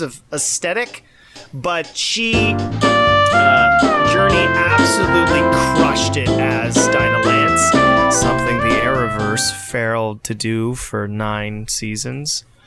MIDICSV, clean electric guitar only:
0, 0, Header, 1, 2, 480
1, 0, Start_track
1, 0, Tempo, 490597
1, 369, Time_signature, 4, 2, 24, 8
1, 12185, End_track
2, 0, Start_track
2, 0, Title_t, "Clean electric guitar"
2, 0, Program_c, 0, 27
2, 3714, Note_on_c, 0, 60, 77
2, 3723, Note_on_c, 0, 57, 66
2, 3830, Note_off_c, 0, 60, 0
2, 3835, Note_off_c, 0, 57, 0
2, 3835, Note_on_c, 0, 62, 74
2, 3843, Note_on_c, 0, 58, 61
2, 4064, Note_off_c, 0, 62, 0
2, 4069, Note_off_c, 0, 58, 0
2, 4073, Note_on_c, 0, 62, 55
2, 4075, Note_on_c, 0, 65, 65
2, 4302, Note_off_c, 0, 65, 0
2, 4304, Note_off_c, 0, 62, 0
2, 4918, Note_on_c, 0, 64, 70
2, 4928, Note_on_c, 0, 60, 64
2, 5145, Note_off_c, 0, 64, 0
2, 5150, Note_off_c, 0, 60, 0
2, 5161, Note_on_c, 0, 62, 63
2, 5162, Note_on_c, 0, 65, 74
2, 5266, Note_off_c, 0, 65, 0
2, 5270, Note_on_c, 0, 64, 75
2, 5272, Note_off_c, 0, 62, 0
2, 5276, Note_on_c, 0, 60, 61
2, 5956, Note_off_c, 0, 64, 0
2, 5959, Note_off_c, 0, 60, 0
2, 7668, Note_on_c, 0, 60, 70
2, 7681, Note_on_c, 0, 57, 59
2, 7786, Note_off_c, 0, 60, 0
2, 7790, Note_on_c, 0, 64, 79
2, 7793, Note_off_c, 0, 57, 0
2, 7797, Note_on_c, 0, 60, 69
2, 7907, Note_off_c, 0, 64, 0
2, 7911, Note_off_c, 0, 60, 0
2, 7915, Note_on_c, 0, 67, 78
2, 7921, Note_on_c, 0, 64, 62
2, 8145, Note_off_c, 0, 67, 0
2, 8148, Note_off_c, 0, 64, 0
2, 12185, End_track
0, 0, End_of_file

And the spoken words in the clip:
of aesthetic, but she uh, Jurnee absolutely crushed it as Dinah Lance, something the Arrowverse failed to do for nine seasons